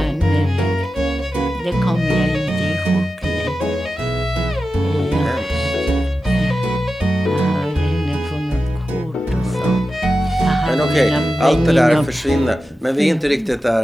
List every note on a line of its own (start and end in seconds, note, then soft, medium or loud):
0.21 0.81 F#2 loud
0.21 0.43 C#3 medium
0.21 0.43 E3 medium
0.21 0.43 A#3 medium
0.21 0.44 C#4 medium
0.21 0.44 F#4 medium
0.21 0.44 A#4 medium
0.46 0.60 G#4 medium
0.58 0.70 C#3 medium
0.58 0.70 E3 medium
0.58 0.81 A#3 medium
0.58 0.71 A#3 medium
0.58 0.81 C#4 medium
0.58 0.71 C#4 medium
0.58 0.81 E4 medium
0.58 0.81 F#4 medium
0.58 0.71 F#4 medium
0.58 0.85 A#4 medium
0.58 0.81 A#4 medium
0.83 0.95 B4 medium
0.96 1.57 C#2 medium
0.96 1.19 C#3 medium
0.96 1.19 E3 medium
0.96 1.19 A#3 medium
0.96 1.19 C#4 medium
0.96 1.19 F#4 medium
0.96 1.19 C#5 medium
1.21 1.33 C#5 medium
1.34 1.46 C#3 medium
1.34 1.46 E3 medium
1.34 1.46 A#3 medium
1.34 1.46 C#4 medium
1.34 1.47 F#4 medium
1.34 1.61 B4 medium
1.59 1.71 A#4 medium
1.72 2.32 B1 medium
1.72 1.94 B2 medium
1.72 1.94 F#3 medium
1.72 1.95 A3 medium
1.72 1.95 D#4 medium
1.72 1.95 F#4 medium
1.72 1.95 B4 medium
1.97 2.36 D#5 medium
2.09 2.22 B2 medium
2.09 2.22 F#3 medium
2.09 2.32 A3 medium
2.09 2.22 A3 medium
2.09 2.32 B3 medium
2.09 2.32 D#4 medium
2.09 2.22 D#4 medium
2.09 2.32 F#4 medium
2.09 2.22 F#4 medium
2.09 2.32 A4 medium
2.35 2.49 C#5 medium
2.47 3.07 F#2 medium
2.47 2.70 B2 medium
2.47 2.70 F#3 medium
2.47 2.70 A3 medium
2.47 2.70 D#4 medium
2.47 2.70 F#4 medium
2.47 3.10 D#5 loud
2.85 2.97 B2 medium
2.85 2.97 F#3 medium
2.85 2.97 A3 medium
2.85 2.97 D#4 medium
2.85 2.97 F#4 medium
3.22 3.83 E2 medium
3.22 3.45 E3 soft
3.22 3.46 B3 medium
3.22 3.46 D#4 medium
3.22 3.46 G#4 medium
3.22 3.49 D#5 loud
3.47 3.62 B4 medium
3.60 3.73 E3 medium
3.60 3.83 G#3 medium
3.60 3.83 B3 medium
3.60 3.73 B3 medium
3.60 3.83 D#4 medium
3.60 3.73 D#4 medium
3.60 3.83 E4 medium
3.60 3.83 G#4 medium
3.60 3.73 G#4 medium
3.60 3.87 C#5 loud
3.86 3.97 D#5 medium
3.98 4.59 B1 medium
3.98 4.21 E3 medium
3.98 4.21 B3 medium
3.98 4.21 D#4 medium
3.98 4.21 G#4 medium
3.98 4.62 E5 medium
4.36 4.48 E3 medium
4.36 4.48 B3 medium
4.36 4.48 D#4 medium
4.36 4.48 G#4 medium
4.61 5.14 A4 medium
4.74 5.04 F#2 medium
4.74 4.96 C#3 medium
4.74 4.96 E3 medium
4.74 4.97 A3 medium
4.74 4.97 C#4 medium
4.74 4.97 F#4 medium
4.98 5.10 A3 medium
4.98 5.10 C#4 medium
4.98 5.10 E4 medium
4.98 5.10 F#4 medium
4.98 5.10 A4 medium
5.11 5.44 E2 medium
5.11 5.23 C#3 medium
5.11 5.24 E3 medium
5.11 5.24 A3 medium
5.11 5.24 C#4 medium
5.11 5.24 F#4 medium
5.11 5.39 B4 loud
5.37 6.12 C#5 loud
5.49 5.82 D#2 medium
5.49 5.72 C#3 medium
5.49 5.72 E3 medium
5.49 5.72 A3 medium
5.49 5.72 C#4 medium
5.49 5.72 F#4 medium
5.73 5.85 A3 medium
5.73 5.85 C#4 medium
5.73 5.85 E4 medium
5.73 5.86 F#4 medium
5.73 5.86 B4 medium
5.87 6.19 C#2 medium
5.87 5.99 C#3 medium
5.87 5.99 E3 medium
5.87 5.99 A3 medium
5.87 5.99 C#4 medium
5.87 6.00 F#4 medium
6.24 6.85 B1 loud
6.24 6.48 B2 medium
6.24 6.48 F#3 medium
6.24 6.48 A3 medium
6.24 6.48 D#4 medium
6.24 6.48 F#4 medium
6.24 6.52 D#5 loud
6.50 6.89 B4 loud
6.63 6.75 B2 medium
6.63 6.75 F#3 medium
6.63 6.75 A3 medium
6.63 6.75 D#4 medium
6.63 6.75 F#4 medium
6.88 7.02 C#5 medium
7.00 7.61 F#2 medium
7.00 7.23 B2 medium
7.00 7.23 F#3 medium
7.00 7.23 A3 medium
7.00 7.23 D#4 medium
7.00 7.23 F#4 medium
7.00 7.27 D#5 medium
7.25 7.37 A3 medium
7.25 7.37 B3 medium
7.25 7.37 D#4 medium
7.25 7.37 F#4 medium
7.25 7.37 A4 medium
7.25 7.64 B4 medium
7.38 7.50 B2 medium
7.38 7.50 F#3 medium
7.38 7.50 A3 medium
7.38 7.50 D#4 medium
7.38 7.50 F#4 loud
7.63 7.75 A4 medium
7.76 8.36 E2 loud
7.76 7.98 E3 medium
7.76 7.98 B3 medium
7.76 7.99 D#4 medium
7.76 8.85 G#4 medium
7.76 7.99 G#4 medium
8.13 8.25 E3 medium
8.13 8.25 B3 medium
8.13 8.26 D#4 medium
8.13 8.26 G#4 medium
8.51 9.12 B1 medium
8.51 8.74 E3 medium
8.51 8.74 B3 medium
8.51 8.74 D#4 medium
8.51 8.74 G#4 medium
8.88 9.01 E3 medium
8.88 9.01 B3 medium
8.88 9.01 D#4 medium
8.88 9.01 G#4 medium
9.14 9.62 A3 medium
9.14 9.62 B3 medium
9.14 9.62 D#4 medium
9.14 9.62 F#4 medium
9.14 9.62 A4 medium
9.27 9.87 B1 loud
9.27 9.49 B2 medium
9.27 9.50 F#3 medium
9.27 9.49 A3 medium
9.27 9.50 D#4 medium
9.27 9.50 F#4 medium
9.53 9.88 B4 loud
9.64 9.76 B2 medium
9.64 9.76 F#3 medium
9.64 9.76 A3 medium
9.64 9.87 B3 medium
9.64 9.76 D#4 medium
9.64 9.87 D#4 medium
9.64 9.77 F#4 medium
9.64 9.87 F#4 medium
9.64 9.87 A4 medium
9.90 10.05 D#5 medium
10.02 10.63 F#1 medium
10.02 10.25 B2 medium
10.02 10.25 F#3 medium
10.02 10.25 A3 medium
10.02 10.25 D#4 medium
10.02 10.25 F#4 medium
10.02 10.28 F#5 loud
10.29 10.67 F#5 loud
10.39 10.52 B2 medium
10.39 10.52 F#3 medium
10.39 10.52 A3 medium
10.39 10.52 D#4 medium
10.39 10.52 F#4 medium
10.66 11.91 E5 loud
10.77 11.38 E2 medium
10.77 11.00 E3 medium
10.77 11.00 B3 medium
10.77 11.00 D#4 medium
10.77 11.00 E4 medium
10.77 11.00 G#4 medium
10.77 11.01 G#4 medium
11.15 11.27 E3 medium
11.15 11.28 B3 medium
11.15 11.28 D#4 medium
11.15 11.28 G#4 medium
11.40 11.52 B3 medium
11.40 11.52 D#4 medium
11.40 11.52 E4 medium
11.40 11.52 G#4 medium
11.53 12.13 B1 medium
11.53 11.76 E3 medium
11.53 11.76 B3 medium
11.53 11.76 D#4 medium
11.53 11.76 G#4 medium
11.90 12.03 E3 medium
11.90 12.03 B3 medium
11.90 12.03 D#4 medium
11.90 12.03 G#4 medium
12.28 12.52 E2 medium
12.28 12.48 E3 medium
12.28 12.51 B3 medium
12.28 12.49 B3 medium
12.28 12.51 D#4 medium
12.28 12.49 D#4 medium
12.28 12.51 E4 medium
12.28 12.51 G#4 medium
12.28 12.49 G#4 medium